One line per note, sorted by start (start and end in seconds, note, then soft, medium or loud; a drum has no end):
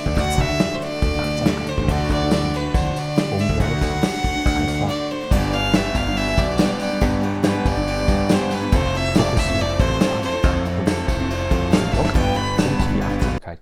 0.00 0.15 D3 medium
0.00 0.16 A3 medium
0.00 0.18 D4 medium
0.00 0.18 F#4 loud
0.00 0.15 F#4 soft
0.00 0.21 D5 medium
0.05 0.16 D2 medium
0.05 0.15 A3 soft
0.05 0.15 D4 soft
0.05 kick medium
0.15 0.36 D2 medium
0.15 0.35 D3 medium
0.15 0.36 A3 medium
0.15 0.37 D4 medium
0.15 0.38 F#4 medium
0.15 kick medium
0.15 ride medium
0.19 0.42 F#5 loud
0.36 0.57 D2 medium
0.36 0.48 D3 medium
0.36 0.48 A3 medium
0.36 0.48 D4 medium
0.36 0.47 F#4 medium
0.36 kick medium
0.36 ride medium
0.41 0.76 E5 loud
0.48 0.58 A3 medium
0.48 0.58 D4 soft
0.48 0.58 F#4 medium
0.58 0.79 D3 medium
0.58 0.80 A3 medium
0.58 0.80 D4 medium
0.58 0.81 F#4 medium
0.58 snare loud
0.58 ride medium
0.75 0.84 C5 medium
0.80 1.13 D3 medium
0.80 1.13 A3 medium
0.80 1.14 D4 medium
0.80 1.13 F#4 medium
0.80 1.70 D5 loud
0.80 ride medium
1.02 1.22 D2 medium
1.02 kick loud
1.02 ride medium
1.14 1.36 A3 soft
1.14 1.35 D4 soft
1.14 1.34 F#4 medium
1.24 1.72 D2 medium
1.24 ride medium
1.36 1.46 A3 soft
1.36 1.46 D4 medium
1.36 1.46 F#4 medium
1.45 1.67 D3 loud
1.45 1.68 A3 medium
1.45 1.68 D4 loud
1.45 1.68 F#4 loud
1.45 snare loud
1.45 ride medium
1.67 1.78 D3 medium
1.67 1.79 A3 medium
1.67 1.78 D4 medium
1.67 1.92 C5 medium
1.67 ride medium
1.71 1.77 F#4 medium
1.78 1.87 A1 medium
1.78 1.89 A3 soft
1.78 1.89 D4 soft
1.78 1.88 F#4 medium
1.78 kick medium
1.88 2.08 D2 medium
1.88 2.10 D3 medium
1.88 2.10 A3 medium
1.88 2.11 D4 medium
1.88 2.11 F#4 medium
1.88 2.11 D5 loud
1.88 kick loud
1.88 ride medium
2.09 2.67 D2 medium
2.09 2.21 D3 medium
2.09 2.21 A3 medium
2.09 2.22 D4 medium
2.09 2.58 D5 loud
2.09 kick medium
2.09 ride medium
2.09 tambourine medium
2.14 2.21 F#4 medium
2.23 2.32 A3 soft
2.23 2.32 D4 medium
2.23 2.32 F#4 medium
2.31 2.52 D3 medium
2.31 2.53 A3 medium
2.31 2.53 D4 medium
2.31 2.54 F#4 medium
2.31 snare loud
2.31 ride medium
2.31 tambourine medium
2.54 2.85 D3 medium
2.54 2.85 A3 medium
2.54 2.84 D4 medium
2.54 2.83 F#4 medium
2.54 2.79 B4 medium
2.54 ride medium
2.54 tambourine soft
2.74 3.41 D3 loud
2.74 3.00 C5 medium
2.74 kick loud
2.74 ride medium
2.74 tambourine medium
2.84 3.16 A3 soft
2.84 3.16 D4 soft
2.84 3.17 F#4 medium
2.96 3.42 D5 loud
2.96 ride medium
2.96 tambourine medium
3.16 3.36 D3 medium
3.16 3.37 A3 medium
3.16 3.38 D4 medium
3.16 3.38 F#4 medium
3.16 snare loud
3.16 ride medium
3.16 tambourine loud
3.37 3.48 D3 medium
3.37 3.49 A3 medium
3.37 3.49 D4 medium
3.37 3.47 F#4 medium
3.37 3.60 E5 medium
3.37 ride medium
3.37 tambourine medium
3.48 3.59 D2 medium
3.48 3.59 A3 soft
3.48 3.59 D4 soft
3.48 3.59 F#4 soft
3.48 kick medium
3.60 3.80 D2 loud
3.60 3.80 D3 medium
3.60 3.81 A3 medium
3.60 3.82 D4 medium
3.60 3.82 F#4 medium
3.60 4.85 F#5 loud
3.60 kick medium
3.60 ride medium
3.60 tambourine soft
3.81 4.01 D2 medium
3.81 3.92 D3 medium
3.81 3.92 A3 medium
3.81 3.90 D4 medium
3.81 3.89 F#4 medium
3.81 kick medium
3.81 snare soft
3.81 ride medium
3.81 tambourine medium
3.91 4.02 A3 soft
3.91 4.02 D4 medium
3.91 4.02 F#4 medium
4.01 4.21 D3 medium
4.01 4.23 A3 medium
4.01 4.23 D4 medium
4.01 4.24 F#4 medium
4.01 snare loud
4.01 ride loud
4.01 tambourine loud
4.23 4.34 D3 medium
4.23 4.35 A3 medium
4.23 4.35 D4 medium
4.23 4.33 F#4 medium
4.23 kick medium
4.23 ride medium
4.35 4.57 A3 soft
4.35 4.55 D4 medium
4.35 4.55 F#4 medium
4.46 4.65 D2 loud
4.46 kick loud
4.46 ride medium
4.46 tambourine medium
4.56 4.88 A3 medium
4.56 4.88 D4 medium
4.56 4.88 F#4 medium
4.68 4.86 D2 medium
4.68 ride medium
4.68 tambourine medium
4.89 5.10 D3 loud
4.89 5.10 A3 medium
4.89 5.11 D4 loud
4.89 5.11 F#4 loud
4.89 5.12 D5 medium
5.11 5.21 D3 medium
5.11 5.21 A3 medium
5.11 5.22 D4 medium
5.11 5.20 F#4 medium
5.11 5.33 C5 medium
5.21 5.32 A3 medium
5.21 5.32 D4 medium
5.21 5.31 F#4 medium
5.31 5.89 G1 loud
5.31 5.53 G2 medium
5.31 5.53 D3 medium
5.31 5.50 G3 medium
5.31 5.52 B3 medium
5.31 5.52 D4 medium
5.31 5.53 G4 medium
5.31 5.55 D5 loud
5.31 kick loud
5.31 crash loud
5.31 tambourine medium
5.31 crash medium
5.52 5.73 G3 medium
5.52 5.74 B3 medium
5.52 5.74 D4 medium
5.52 5.74 G4 medium
5.52 5.77 F5 loud
5.52 crash soft
5.73 5.85 G2 medium
5.73 5.85 D3 medium
5.73 5.85 G3 medium
5.73 5.85 B3 medium
5.73 5.84 D4 medium
5.73 5.84 G4 medium
5.73 5.98 E5 loud
5.73 snare loud
5.73 tambourine loud
5.73 crash medium
5.85 6.07 G3 soft
5.85 6.07 B3 soft
5.85 6.06 D4 medium
5.85 6.05 G4 medium
5.94 6.33 G1 loud
5.94 6.14 G3 medium
5.94 6.15 B3 medium
5.94 6.16 D4 medium
5.94 6.17 G4 medium
5.94 6.18 F5 loud
5.94 kick medium
5.94 tambourine medium
5.94 crash medium
6.07 6.28 G3 soft
6.07 6.28 B3 soft
6.07 6.27 D4 medium
6.07 6.26 G4 medium
6.15 6.37 G3 medium
6.15 6.36 B3 medium
6.15 6.36 D4 medium
6.15 6.35 G4 medium
6.15 6.40 E5 loud
6.15 crash medium
6.28 6.36 G3 soft
6.28 6.38 B3 soft
6.28 6.38 D4 soft
6.28 6.38 G4 medium
6.37 6.57 B1 medium
6.37 6.82 G2 medium
6.37 6.81 D3 medium
6.37 6.59 G3 medium
6.37 6.59 B3 medium
6.37 6.60 D4 medium
6.37 6.59 G4 medium
6.37 6.81 D5 loud
6.37 kick loud
6.37 tambourine medium
6.37 crash medium
6.58 6.81 G2 medium
6.58 6.81 D3 medium
6.58 6.79 G3 loud
6.58 6.80 B3 medium
6.58 6.80 D4 loud
6.58 6.80 G4 loud
6.58 snare loud
6.58 tambourine loud
6.58 crash medium
6.80 6.91 G3 medium
6.80 6.90 B3 medium
6.80 6.90 D4 medium
6.80 6.89 G4 medium
6.80 7.21 D5 medium
6.80 tambourine medium
6.80 crash medium
6.90 7.00 G3 soft
6.90 7.00 B3 soft
6.90 7.00 D4 medium
6.90 7.00 G4 soft
7.01 7.23 G2 medium
7.01 7.59 G2 loud
7.01 7.23 D3 medium
7.01 7.20 G3 medium
7.01 7.22 B3 medium
7.01 7.22 D4 loud
7.01 7.22 G4 medium
7.01 kick loud
7.01 tambourine medium
7.01 crash medium
7.22 7.43 G3 medium
7.22 7.43 B3 medium
7.22 7.43 D4 medium
7.22 7.43 G4 medium
7.22 crash medium
7.26 7.44 G3 medium
7.33 snare soft
7.43 7.55 G2 medium
7.43 7.55 D3 medium
7.43 7.54 G3 medium
7.43 7.54 B3 medium
7.43 7.53 D4 medium
7.43 7.52 G4 medium
7.43 snare loud
7.43 tambourine loud
7.43 crash medium
7.47 7.69 B4 medium
7.53 7.77 G3 soft
7.53 7.76 B3 medium
7.53 7.76 D4 medium
7.53 7.74 G4 medium
7.65 8.04 G1 loud
7.65 7.85 G3 medium
7.65 7.87 B3 medium
7.65 7.87 D4 medium
7.65 7.89 G4 medium
7.65 8.35 D5 loud
7.65 kick medium
7.65 tambourine medium
7.65 crash medium
7.76 7.98 G3 soft
7.76 7.98 B3 medium
7.76 7.97 D4 medium
7.76 7.96 G4 medium
7.87 8.09 G3 medium
7.87 8.08 B3 medium
7.87 8.07 D4 medium
7.87 8.07 G4 medium
7.87 crash medium
7.97 8.07 G3 soft
7.97 8.08 B3 soft
7.97 8.08 D4 medium
7.97 8.09 G4 medium
8.08 8.66 G2 medium
8.08 8.53 G2 medium
8.08 8.53 D3 medium
8.08 8.30 G3 medium
8.08 8.30 B3 medium
8.08 8.31 D4 medium
8.08 8.31 G4 medium
8.08 kick loud
8.08 tambourine medium
8.08 crash medium
8.29 8.52 G2 medium
8.29 8.52 D3 medium
8.29 8.49 G3 medium
8.29 8.51 B3 loud
8.29 8.51 D4 loud
8.29 8.52 G4 medium
8.29 snare loud
8.29 tambourine loud
8.29 crash medium
8.34 8.55 C5 medium
8.50 8.62 G3 medium
8.50 8.61 B3 medium
8.50 8.60 D4 medium
8.50 8.59 G4 medium
8.50 8.77 B4 loud
8.50 tambourine medium
8.50 crash medium
8.61 8.72 G3 soft
8.61 8.72 B3 soft
8.61 8.73 D4 medium
8.61 8.72 G4 medium
8.72 9.30 F1 loud
8.72 8.93 F3 medium
8.72 8.94 C4 medium
8.72 8.94 E4 medium
8.72 8.94 A4 medium
8.72 8.98 C5 loud
8.72 kick loud
8.72 tambourine medium
8.72 crash medium
8.94 9.14 F3 medium
8.94 9.15 C4 medium
8.94 9.16 E4 medium
8.94 9.16 A4 medium
8.94 9.17 E5 loud
8.94 crash medium
9.15 9.26 F3 medium
9.15 9.27 C4 medium
9.15 9.27 E4 medium
9.15 9.25 A4 medium
9.15 9.40 D5 loud
9.15 snare loud
9.15 tambourine loud
9.15 crash medium
9.27 9.48 C4 soft
9.27 9.48 E4 soft
9.27 9.47 A4 medium
9.37 9.75 F1 medium
9.37 9.58 C4 medium
9.37 9.59 E4 medium
9.37 9.60 A4 medium
9.37 9.63 E5 loud
9.37 kick medium
9.37 tambourine loud
9.37 crash medium
9.48 9.70 C4 soft
9.48 9.69 E4 medium
9.48 9.68 A4 medium
9.58 9.82 F3 medium
9.58 9.81 C4 medium
9.58 9.80 E4 medium
9.58 9.79 A4 medium
9.58 9.82 D5 loud
9.58 crash medium
9.69 9.80 C4 medium
9.69 9.80 E4 soft
9.69 9.80 A4 medium
9.79 9.99 A1 medium
9.79 9.99 F3 medium
9.79 10.00 C4 medium
9.79 10.01 E4 medium
9.79 10.02 A4 medium
9.79 10.23 C5 loud
9.79 kick loud
9.79 tambourine medium
9.79 crash medium
10.01 10.21 F3 medium
10.01 10.22 C4 medium
10.01 10.22 E4 medium
10.01 10.23 A4 loud
10.01 snare loud
10.01 tambourine loud
10.01 crash medium
10.22 10.33 F3 medium
10.22 10.34 C4 medium
10.22 10.32 E4 medium
10.22 10.32 A4 medium
10.22 10.64 C5 medium
10.22 tambourine medium
10.22 crash medium
10.33 10.42 C4 soft
10.33 10.43 E4 medium
10.33 10.43 A4 medium
10.43 11.01 F2 loud
10.43 10.64 F3 medium
10.43 10.64 C4 medium
10.43 10.65 E4 medium
10.43 10.65 A4 medium
10.43 kick loud
10.43 tambourine medium
10.43 crash medium
10.65 10.84 F3 medium
10.65 10.85 C4 medium
10.65 10.85 E4 medium
10.65 10.86 A4 medium
10.65 tambourine soft
10.65 crash soft
10.76 snare soft
10.86 10.97 F3 medium
10.86 10.97 C4 medium
10.86 10.97 E4 medium
10.86 10.95 A4 medium
10.86 11.08 A4 medium
10.86 snare loud
10.86 tambourine loud
10.86 crash medium
10.96 11.19 C4 medium
10.96 11.18 E4 medium
10.96 11.18 A4 medium
11.06 11.46 F1 medium
11.06 11.29 E4 medium
11.06 11.30 A4 medium
11.06 11.74 C5 medium
11.06 kick medium
11.06 tambourine medium
11.06 crash medium
11.11 11.28 C4 medium
11.19 11.41 C4 medium
11.19 11.40 E4 medium
11.19 11.39 A4 medium
11.28 11.51 F3 medium
11.28 11.51 C4 medium
11.28 11.50 E4 medium
11.28 11.48 A4 medium
11.28 tambourine soft
11.28 crash medium
11.40 11.49 C4 soft
11.40 11.50 E4 soft
11.40 11.51 A4 medium
11.50 11.70 F2 medium
11.50 11.70 F3 medium
11.50 11.71 C4 medium
11.50 11.71 E4 medium
11.50 11.72 A4 medium
11.50 kick loud
11.50 tambourine medium
11.50 crash medium
11.71 11.92 A1 medium
11.71 11.90 F3 medium
11.71 11.90 C4 loud
11.71 11.92 E4 loud
11.71 11.91 A4 medium
11.71 11.94 F5 medium
11.71 snare loud
11.71 tambourine medium
11.71 crash medium
11.91 12.13 G1 medium
11.91 12.03 F3 medium
11.91 12.03 C4 soft
11.91 12.03 E4 medium
11.91 12.02 A4 medium
11.91 12.14 E5 medium
11.91 kick medium
11.91 tambourine medium
12.03 12.15 C4 soft
12.03 12.15 E4 soft
12.03 12.15 A4 medium
12.03 snare medium
12.14 12.72 G1 loud
12.14 12.36 G2 medium
12.14 12.36 D3 medium
12.14 12.33 G3 medium
12.14 12.34 B3 medium
12.14 12.34 D4 loud
12.14 12.35 G4 loud
12.14 12.36 B4 loud
12.14 12.38 G5 loud
12.14 kick loud
12.14 tambourine medium
12.14 crash medium
12.34 12.55 G3 medium
12.34 12.56 B3 medium
12.34 12.56 D4 medium
12.34 12.56 G4 medium
12.34 12.59 B4 medium
12.34 12.60 B5 loud
12.34 crash medium
12.55 12.67 G2 medium
12.55 12.68 D3 medium
12.55 12.67 G3 medium
12.55 12.67 B3 medium
12.55 12.66 D4 medium
12.55 12.65 G4 medium
12.55 12.79 A5 medium
12.55 snare loud
12.55 tambourine medium
12.55 crash medium
12.60 12.78 B4 loud
12.66 12.89 G3 soft
12.66 12.88 B3 medium
12.66 12.88 D4 medium
12.66 12.87 G4 medium
12.78 13.17 G1 loud
12.78 13.01 B3 medium
12.78 12.99 D4 medium
12.78 13.02 B4 medium
12.78 kick medium
12.78 tambourine medium
12.78 crash medium
12.88 13.11 G3 medium
12.88 13.10 B3 medium
12.88 13.09 D4 medium
12.88 13.08 G4 medium
12.99 13.21 G3 medium
12.99 13.20 B3 medium
12.99 13.21 D4 medium
12.99 13.19 B4 medium
12.99 crash medium
13.10 13.18 G3 soft
13.10 13.19 B3 medium
13.10 13.20 D4 medium
13.10 13.20 G4 medium
13.19 13.38 B1 medium
13.19 13.38 G3 medium
13.19 13.38 B3 medium
13.19 13.38 D4 medium
13.19 13.38 G4 medium
13.19 13.38 B4 medium
13.19 kick medium
13.19 tambourine medium
13.19 crash medium